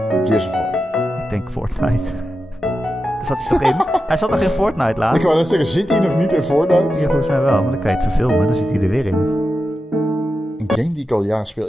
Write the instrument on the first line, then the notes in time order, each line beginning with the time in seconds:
grand piano
Already playing: C#5
0.10 F#3 C#4 F#4 D#5
0.32 E5
0.54 F#5
0.74 E5
0.94 B2 B3 F#4 E5
1.79 F#2 D#5
2.63 B1 E5
2.84 F#5
3.04 G#5
3.27 A5
3.46 G#5
3.68 F#5
3.88 E5
4.09 D#5
4.29 E2 C#5
5.12 E3 B3 G#4
5.50 B4
5.90 E3 B3 G#4 E5
6.10 C#5
6.29 D#5
6.50 C#5
6.70 E3 B3 G#4 D#5
6.90 C#5
7.10 B4
7.29 C#5
7.48 F#2 D#5
7.88 F#5
8.29 D#3 A3 A4 D#5
9.12 D#3 A3 A4
9.92 D#3 A3 A4
10.70 G#2 C#5